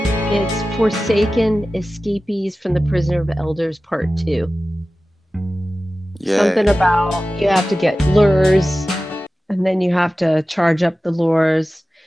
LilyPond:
<<
  \new Staff \with { instrumentName = "String section" } { \time 3/4 \key a \major \tempo 4 = 136 <gis'' cis'''>2. | r2. | r2. | r2. |
r2. | r2. | r2. | }
  \new Staff \with { instrumentName = "Clean electric guitar" } { \time 3/4 \key a \major <a, a cis' gis'>8 gis'8 a8 gis'8 cis'8 a8 | r2. | r2. | r2. |
r2. | r2. | r2. | }
  \new Staff \with { instrumentName = "Twelve-string acoustic guitar" } { \time 3/4 \key a \major <a, e a cis' gis'>4 <e a cis' gis'>4 <e a cis' gis'>4 | r2. | r2. | r2. |
r2. | <a, e a cis' a'>4 <e a cis' a'>4 <e a cis' a'>4 | <d a d' fis'>4 <d a d' fis'>8 <a d' fis'>8 <d a d' fis'>8 <a d' fis'>8 | }
  \new Staff \with { instrumentName = "Fingered electric bass" } { \clef bass \time 3/4 \key a \major a,,2 r4 | a,,2 r4 | d,2 r4 | e,2 r4 |
fis,2 r4 | a,,2 r4 | d,2 r4 | }
  \new DrumStaff \with { instrumentName = "Drums" } \drummode { \time 3/4 <hh bd>4 hh4 \tuplet 3/2 { sn8 toml8 tomfh8 } | r4 r4 r4 | r4 r4 r4 | r4 r4 r4 |
r4 r4 r4 | <hh bd>4 hh4 <hh sn>4 | <hh bd>4 hh4 <hh sn>4 | }
>>